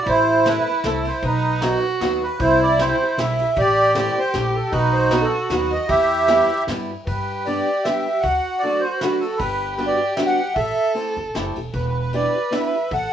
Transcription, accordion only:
0.09 E4 C5
0.48 B4
0.85 A4
1.07 C5
1.25 D#4 B4
2.23 B4
2.40 E4 C5
2.63 D5
2.80 C5
3.19 E5
3.58 G4 D5
3.99 D5
4.18 C5
4.36 G4
4.55 A4
4.71 D#4 B4
4.92 C5
5.11 B4
5.21 A4
5.49 B4
5.72 D#5
5.88 G4 E5
7.06 B4
7.46 D5
7.84 E5
8.20 F#5
8.59 D5
8.80 C5
8.99 B4
9.20 A4
9.37 B4
9.76 B4
9.86 D5
10.16 E5
10.26 F#5
10.55 E5
11.75 B4
11.89 B4
11.99 B4
12.15 D5
12.54 E5
12.94 F#5

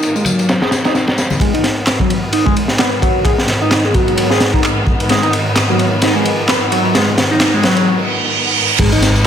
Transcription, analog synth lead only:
Already playing: D#4
0.15 G#3
0.25 F#3
0.62 G#4
0.85 D#4
1.40 G#3
1.54 D#4
2.00 F#3
2.33 D#4
2.46 G#3
2.79 B3
3.02 F#3
3.25 G#3
3.61 D#4
3.85 G#3
3.95 F#3
4.31 G#4
4.54 D#4
5.10 G#3
5.23 D#4
5.70 F#3
6.03 D#4
6.15 G#3
6.49 B3
6.72 F#3
6.95 G#3
7.31 D#4
7.54 G#3
7.64 F#3
8.79 G#3
8.92 D#4

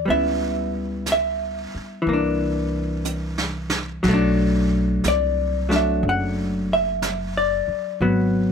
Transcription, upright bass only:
0.08 C#2
1.75 muted upright bass stroke
2.07 C2
4.05 B1
5.05 C2
6.03 F#1
7.68 muted upright bass stroke
8.01 G#1

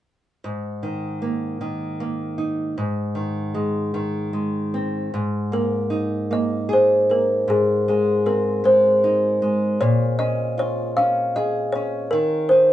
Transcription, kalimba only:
5.53 A#4
6.33 D#5
6.73 C5
7.11 A#4
7.50 G#4
7.89 G#4
8.27 A#4
8.65 C5
9.81 C#5
10.19 D#5
10.59 C#5
10.97 F5
11.36 D#5
11.72 C#5
12.11 A#4
12.49 C5

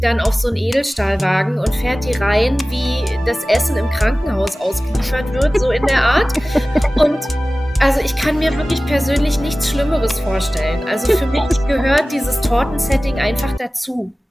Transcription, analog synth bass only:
Already playing: D2
0.51 F#2
0.72 D2
0.98 D2
1.19 D3
1.66 C2
3.54 D2
4.26 C2
4.73 B1
4.94 A1
5.41 A1
7.28 C2
8.01 A1
8.22 G#1
8.70 D2
9.16 G1
11.04 B1
11.76 A1
12.23 G1
12.44 E1
12.91 A1

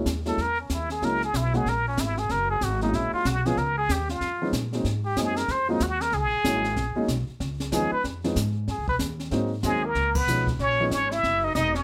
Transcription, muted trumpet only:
0.28 A4
0.42 A#4
0.61 C#4
0.73 E4
0.92 G#4
1.05 A#4
1.25 G#4
1.36 E4
1.57 G#4
1.69 A#4
1.88 C#4
2.00 E4
2.19 G#4
2.31 A#4
2.51 G#4
2.64 F#4
2.83 D#4
2.95 E4
3.14 F4
3.27 F#4
3.46 G#4
3.58 A#4
3.78 G#4
3.92 G4
4.10 F4
5.06 G4
5.18 G#4
5.37 A#4
5.51 C5
5.70 D#4
5.83 F#4
6.02 A#4
6.14 G#4
7.74 G#4
7.93 B4
8.71 G#4
8.89 B4
9.65 G#4
9.86 A#4
10.15 B4
10.60 C#5
10.93 C#5
11.11 E5
11.44 D#5
11.55 D#5
11.75 C#5

